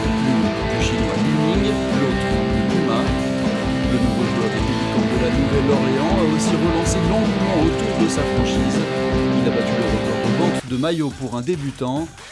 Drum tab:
CC |----------------|----------------|----------------|x---------------|
HH |o-o-o-o-o-o-o-o-|o-o-o-o-o-o-o-o-|o-o-o-o-o-o-----|--o-o-o-o-o-o-o-|
SD |----o-------o---|-o--o-------o---|-o--o--o----o-o-|----o-------o---|
BD |o-----o-o-o-----|o-----o-o-o-----|o-----o-o-o-----|o-----o-o-o-----|

CC |----------------|----------------|----------------|
HH |o-o-o-o-o-o-o-o-|o-o-o-o-o-o-o-o-|----------------|
SD |----o--o----o---|----o--o----o---|o-o---o-o---o-o-|
BD |o-----o-o-o-----|o-----o-o-o-----|o-------o-------|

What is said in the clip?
l'une du chinois Li Ning, l'autre de Puma. Le nouveau joueur des Pélicans de la Nouvelle-Orléans a aussi relancé l'engouement autour de sa franchise. Il a battu le record de vente de maillots pour un débutant.